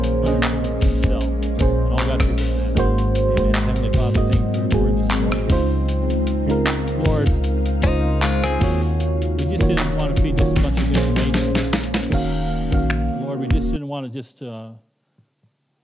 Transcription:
Already playing: A#1 A#2 G#3 A#3 C#4 G#4 C5
0.04 closed hi-hat
0.23 A#2 A#3 C#4 G#4, closed hi-hat
0.27 D#5
0.43 clap, closed hi-hat
0.64 closed hi-hat
0.81 A#1, kick, open hi-hat
1.03 kick, closed hi-hat
1.21 closed hi-hat
1.43 closed hi-hat
1.58 A#1 A#2 A#3 C#4 G#4, kick, closed hi-hat
1.62 C5
1.99 clap, closed hi-hat
2.20 A#1, kick, cross-stick, closed hi-hat
2.38 open hi-hat
2.75 G#1 G#2 F#3 G#3 A#3 C4 F#4, kick, closed hi-hat
2.79 C5
2.98 closed hi-hat
3.15 closed hi-hat
3.35 G#1 G#2 G#3 A#3 F#4, kick, closed hi-hat
3.39 C5
3.55 clap, closed hi-hat
3.76 closed hi-hat
3.93 G#2, kick, open hi-hat
4.13 G#2 G#3 A#3 F#4, kick, closed hi-hat
4.17 D#5
4.32 kick, closed hi-hat
4.54 closed hi-hat
4.70 G#1 G#2 G#3 A#3 F#4, kick, closed hi-hat
4.74 G#4
5.10 clap, closed hi-hat
5.32 cross-stick, closed hi-hat
5.48 C#2 C#3 G#3 D#4 F4 F5, kick, open hi-hat
5.52 C5
5.88 closed hi-hat
6.10 closed hi-hat
6.27 closed hi-hat
6.46 C#3 G#3 D#4 F4, closed hi-hat
6.51 A#4
6.66 clap, closed hi-hat
6.88 closed hi-hat
7.05 G#2, kick, open hi-hat
7.26 C#2, kick, closed hi-hat
7.44 closed hi-hat
7.66 closed hi-hat
7.81 C#2 C#3 G#3 D#4 F4, kick, closed hi-hat
7.86 C5
8.22 G#3 F4, clap, closed hi-hat
8.43 C4 G#4, cross-stick, closed hi-hat
8.59 D#2 D#3 F#3 A#3 C#4 F4 F#4, kick, open hi-hat
8.64 C#5
9.00 closed hi-hat
9.22 closed hi-hat
9.39 closed hi-hat
9.58 D#1 D#3 A#3 F4 F#4, kick, closed hi-hat
9.62 C#5
9.78 clap, closed hi-hat
9.99 closed hi-hat
10.16 D#1, kick, closed hi-hat
10.36 D#1 D#3 A#3 F4 F#4, kick, closed hi-hat
10.41 C#5
10.56 A#1 G#3, kick, snare, closed hi-hat
10.77 snare, closed hi-hat
10.93 A#2 A#3 C#4 G#4, snare, closed hi-hat
10.97 C5
11.16 snare
11.34 snare, closed hi-hat
11.55 snare, closed hi-hat
11.73 snare, closed hi-hat, open hi-hat
11.84 closed hi-hat
11.94 snare, closed hi-hat
12.03 closed hi-hat
12.10 D#1 C#3 D#3 A#3 C#4 F#4 F5, kick, crash
12.14 F5
12.70 A#1 D#3 A#3 C#4 F#4, kick
12.74 F5
12.90 finger snap
13.51 D#1, kick

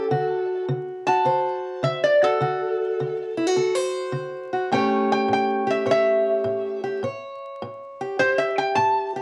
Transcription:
Already playing: A4
0.11 D3 F#4
0.68 D3
1.07 F#4 A5
1.25 D3 C5
1.83 D3 E5
2.04 D5
2.22 F#4 A4
2.40 D3 F#4
3.00 D3
3.37 E4
3.47 F#4
3.56 D3 A4
3.75 C5
4.12 D3
4.53 F#4
4.71 A2 A3 C#4 G4 C#5 G5
5.12 G5
5.28 A2
5.33 G5
5.67 G4 E5
5.86 A2 C#5
5.91 E5
6.44 A2
6.84 G4
7.03 A2 C#5
7.62 A2
8.01 G4
8.19 A2 G4 C5
8.38 E5
8.58 G5
8.75 A2 A5
9.16 G4

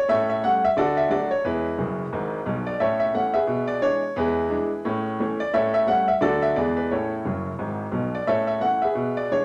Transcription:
0.08 A2 C#4 A4 C#5 E5
0.30 E5
0.43 G3 A3 C#4 F#5
0.65 E5
0.77 D3 F#4 A4 D5
0.97 E5
1.10 F#3 A3 D4 F#4 A4 D5
1.31 C#5
1.44 E2 G#3 E4 G#4 B4
1.78 F#1 F#2
2.13 G#1 G#2
2.46 B1 B2
2.67 D5
2.80 A2 C#4 A4 C#5 E5
3.00 E5
3.14 E3 A3 C#4 F#5
3.34 G#4 B4 E5
3.47 B2
3.67 D5
3.81 E3 G#3 D4 C#5
4.16 E2 G#3 E4 G#4 B4
4.50 E3 G#3 D4
4.85 A2 C#4
5.20 E3 A3 C#4
5.40 D5
5.53 A2 C#4 A4 C#5 E5
5.74 E5
5.86 G3 A3 C#4 F#5
6.08 E5
6.21 D3 F#3 A3 D4 F#4 A4 D5
6.42 E5
6.56 E2 E3 G#3 B3 G#4 B4 D5
6.77 B4
6.91 A2 C#4 E4 A4 C#5
7.25 F#1 F#2
7.59 G#1 G#2
7.92 B1 B2
8.15 D5
8.27 A2 C#4 A4 C#5 E5
8.47 E5
8.61 E3 A3 C#4 F#5
8.82 G#4 B4 E5
8.95 B2
9.17 D5
9.31 E3 G#3 D4 C#5

